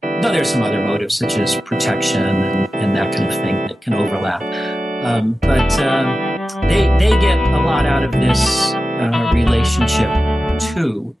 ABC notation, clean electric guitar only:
X:1
M:4/4
L:1/16
Q:"Swing 16ths" 1/4=89
K:Em
V:1 name="Clean electric guitar"
z16 | z16 | z [A,A] [G,G]8 [B,B]6 | z [A,A] [G,G]2 z2 [E,E] z [F,F]2 [A,A]6 |]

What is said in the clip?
though there's some other motives such as protection and, and that kind of thing that can overlap. Um, but uh, they they get a lot out of this uh, relationship too.